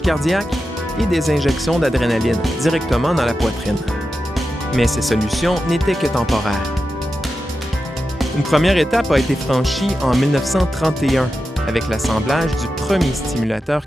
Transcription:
<<
  \new Staff \with { instrumentName = "Analog synth pad" } { \time 4/4 \key e \minor \tempo 4 = 125 << { b'1 | a'1 | <d d' d''>1~ | <d d' d''>1 |
c''1 | d''1 | a'1 | } \\ { <e' fis'>1~ | <e' fis'>1 | <g' b'>1~ | <g' b'>1 |
<e' g'>1~ | <e' g'>1 | <d' fis'>1 | } >> }
  \new Staff \with { instrumentName = "Clean electric guitar" } { \time 4/4 \key e \minor <fis b e' b'>4. <fis b e' b'>2~ <fis b e' b'>8 | <fis b e' b'>4. <fis b e' b'>2~ <fis b e' b'>8 | <g b d' b'>4. <g b d' b'>2~ <g b d' b'>8 | <g b d' b'>4. <g b d' b'>2~ <g b d' b'>8 |
<g c' e' c''>4. <g c' e' c''>2~ <g c' e' c''>8 | <g c' e' c''>4. <g c' e' c''>2~ <g c' e' c''>8 | <a d' fis' d''>4. <a d' fis' d''>2~ <a d' fis' d''>8 | }
  \new Staff \with { instrumentName = "Synth arpeggio sound" } { \clef bass \time 4/4 \key e \minor r1 | r1 | r1 | r1 |
c16 e16 c16 g,16 g16 g,16 g16 c16 c16 c16 c16 g,16 c16 e16 c16 c16 | c16 e16 c16 g,16 g16 g,16 g16 c16 c16 c16 c16 g,16 c16 e16 c16 c16 | d16 fis16 d16 a,16 a16 a,16 a16 d16 d16 d16 d16 a,16 d16 fis16 d16 d16 | }
  \new Staff \with { instrumentName = "Analog synth bass" } { \clef bass \time 4/4 \key e \minor e,8 e,8 e,8 e,16 e,,16 e,8 e,8 e,,8 b,,16 r16 | e,16 r16 e,8 e,16 r16 e,16 e,16 e,8 e,8 b,,8 b,,16 r16 | d,8 d,8 d,8 d,16 d,,16 d,8 d,8 d,,8 a,,16 r16 | d,16 r16 d,8 d,16 r16 d,16 d,16 d,8 d,8 d,8 d,8 |
c,8 c,8 c,8 c,16 g,,16 c,8 c,8 g,,8 g,,16 r16 | c,16 r16 c,8 c,16 r16 c,16 c,16 c,8 c,8 g,,8 g,,16 r16 | d,8 d,8 d,8 d,16 d,,16 d,8 d,8 d,,8 a,,16 r16 | }
  \new DrumStaff \with { instrumentName = "Drums" } \drummode { \time 4/4 <hh bd>16 hh16 hh16 hh16 <hh bd sn>16 hh16 hh16 hh16 <hh bd>16 hh16 hh16 hh16 <hh bd sn>16 hh16 hh16 hh16 | <hh bd>16 <hh sn>16 hh16 hh16 <hh bd sn>16 hh16 hh16 hh16 <hh bd>16 hh16 hh16 hh16 <hh bd sn>16 hh16 hh16 hh16 | <hh bd>16 hh16 hh16 hh16 <hh bd sn>16 hh16 hh16 hh16 <hh bd>16 hh16 hh16 hh16 <hh bd sn>16 hh16 hh16 hh16 | <hh bd>16 <hh sn>16 hh16 hh16 <hh bd sn>16 hh16 hh16 hh16 <hh bd>16 hh16 hh16 hh16 <hc hh bd sn>16 hh16 hh16 <hc hh>16 |
<hh bd>16 hh16 hh16 hh16 <hh bd sn>16 hh16 hh16 hh16 <hh bd>16 hh16 hh16 hh16 <hh bd sn>16 hh16 hh16 hh16 | <hh bd>16 <hh sn>16 hh16 hh16 <hh bd sn>16 hh16 hh16 hh16 <hh bd>16 hh16 hh16 hh16 <hh bd sn>16 hh16 hh16 hh16 | <hh bd>16 hh16 hh16 hh16 <hh bd sn>16 hh16 hh16 hh16 <hh bd>16 hh16 hh16 hh16 <hh bd sn>16 hh16 hh16 hh16 | }
>>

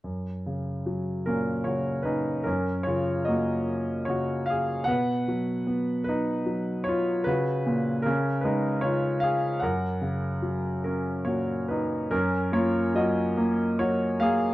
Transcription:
<<
  \new Staff \with { instrumentName = "Grand piano" } { \time 3/4 \key fis \major \tempo 4 = 75 r4. <cis' ais'>8 <fis' cis''>8 <dis' b'>8 | <cis' ais'>8 <eis' cis''>8 <fis' dis''>4 <fis' cis''>8 <gis' eis''>8 | <b' fis''>4. <dis' b'>4 <eis' cis''>8 | <fis' b'>4 <cis' ais'>8 <dis' b'>8 <eis' cis''>8 <gis' eis''>8 |
<ais' fis''>4. <cis' ais'>8 <fis' cis''>8 <dis' b'>8 | <cis' ais'>8 <eis' cis''>8 <fis' dis''>4 <fis' cis''>8 <gis' eis''>8 | }
  \new Staff \with { instrumentName = "Grand piano" } { \clef bass \time 3/4 \key fis \major fis,8 cis8 fis8 ais,8 cis8 cis'8 | fis,8 cis8 ais4 cis4 | b,8 fis8 b4 fis4 | cis8 ais,8 cis8 gis8 cis4 |
fis,8 cis8 fis4 ais,4 | fis,8 ais8 fis8 ais8 fis8 ais8 | }
>>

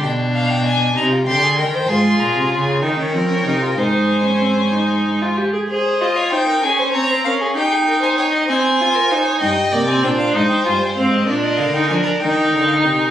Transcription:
<<
  \new Staff \with { instrumentName = "Violin" } { \time 6/8 \key c \phrygian \tempo 4. = 64 g''8 f''16 g''16 aes''8 bes''8 c'''8 g''8 | \key aes \major c'''8 bes''8 aes''8 g''4. | aes''2~ aes''8 r8 | r8 ees''16 f''16 g''8 aes''8 bes''8 f''8 |
g''8. aes''16 g''8 aes''4. | g''8. aes''16 g''16 f''16 ees''16 g''16 aes''16 g''16 f''16 ees''16 | d''16 ees''16 f''16 g''16 aes''16 bes''16 g''8. f''16 g''16 aes''16 | }
  \new Staff \with { instrumentName = "Violin" } { \time 6/8 \key c \phrygian d'4. ees'16 f'16 g'16 aes'16 bes'16 c''16 | \key aes \major aes'4. bes'4. | c''2~ c''8 r8 | c''8. des''16 c''16 bes'16 aes'16 c''16 des''16 c''16 bes'16 aes'16 |
g'16 aes'16 bes'16 c''16 des''16 ees''16 c''8. bes'16 c''16 des''16 | ees''8 d''8 c''2 | bes'2. | }
  \new Staff \with { instrumentName = "Viola" } { \time 6/8 \key c \phrygian r2. | \key aes \major f'4. ees'16 des'16 c'16 des'16 ees'16 f'16 | ees'8. des'16 c'16 des'16 ees'8. f'16 g'16 aes'16 | aes'8 f'8 ees'8 des'8 c'8 des'8 |
ees'4. c'8 f'8 ees'8 | ees'8 bes16 c'16 d'8 ees'8 f'8 c'8 | d'8. ees'16 d'8 ees'4. | }
  \new Staff \with { instrumentName = "Cello" } { \clef bass \time 6/8 \key c \phrygian b,4. c8 d8 ees8 | \key aes \major aes,8 bes,16 c16 des8 ees8 f8 c8 | aes,2~ aes,8 r8 | r2. |
r2. | g,8 c8 bes,8 aes,8 g,8 aes,8 | bes,8 d8 f8 ees8 d8 c8 | }
>>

